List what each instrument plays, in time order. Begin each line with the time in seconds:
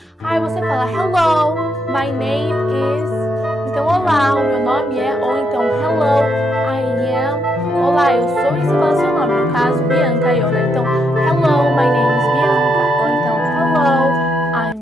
0.20 harp A2 E4 A4
0.26 harp C5
0.30 bassoon A3, clarinet E4
0.61 clarinet A4, oboe E5, flute section C6
0.93 clarinet G4, oboe E5, flute section C6
1.25 bassoon E3, clarinet F4
1.55 clarinet E4, oboe E5, flute section C6
1.87 clarinet F4, oboe E5, flute section C6
2.01 harp A2
2.05 harp D#4
2.10 harp F#4
2.15 bassoon A3, harp B4
2.19 clarinet F#4
2.50 oboe D#5, flute section B5
2.81 oboe D#5, flute section B5
3.11 bassoon A3
3.43 oboe D#5, flute section B5
3.73 oboe D#5, flute section B5
3.86 harp G#2
3.91 harp D4
3.96 harp E4
4.00 harp B4
4.04 bassoon G#3, clarinet G#4
4.35 clarinet C5, oboe E5, flute section B5
4.65 clarinet B4, oboe E5, flute section B5
4.97 bassoon G#3, clarinet A4
5.27 clarinet G#4, oboe E5, flute section B5
5.57 clarinet B4, oboe E5, flute section B5
5.71 harp A2
5.75 harp C4
5.80 harp E4
5.85 harp A4, clarinet C5
5.90 bassoon A3
6.19 oboe E5, flute section A5
6.51 oboe E5, flute section A5
6.81 bassoon E3
7.12 oboe E5, flute section A5
7.43 oboe E5, flute section A5
7.55 harp F3
7.60 harp C4
7.64 harp F4
7.69 harp A4
7.73 bassoon F3, clarinet F4
8.02 clarinet B4, oboe F5, flute section A5
8.35 clarinet A4, oboe F5, flute section A5
8.49 harp D3
8.53 harp B3
8.58 harp F4
8.62 harp B4
8.66 bassoon D3, clarinet G4
8.97 clarinet F4, oboe F5, flute section B5
9.28 clarinet G4, oboe F5, flute section B5
9.42 harp E3
9.46 harp B3
9.51 harp E4
9.55 harp B4
9.60 bassoon E3, clarinet G#4
9.90 clarinet C5, oboe E5, flute section B5
10.21 clarinet B4, oboe E5, flute section B5
10.34 harp C3
10.39 harp C4
10.43 harp E4
10.47 harp A4
10.52 bassoon C3, clarinet A4
10.84 clarinet G4, oboe E5, flute section C6
11.15 clarinet A4, oboe E5, flute section C6
11.28 harp D3
11.33 harp B3
11.37 harp F4
11.42 harp A4
11.46 bassoon D3, clarinet F4, oboe A5, flute section B5
11.77 clarinet B4
12.09 clarinet A4
12.42 clarinet G4
12.74 clarinet F4
13.04 clarinet D4
13.19 harp E3
13.24 harp B3
13.28 harp E4
13.33 harp G#4
13.37 bassoon E3, clarinet B3, oboe G#5, flute section B5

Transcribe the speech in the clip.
Aí você fala: Hello, my name is. Então, olá, o meu nome é. Ou então, Hello, I am. Olá, eu sou e você fala seu nome, no caso, Bianca, eu, né? Então, hello, my name is Bianca. Ou então, hello, I'm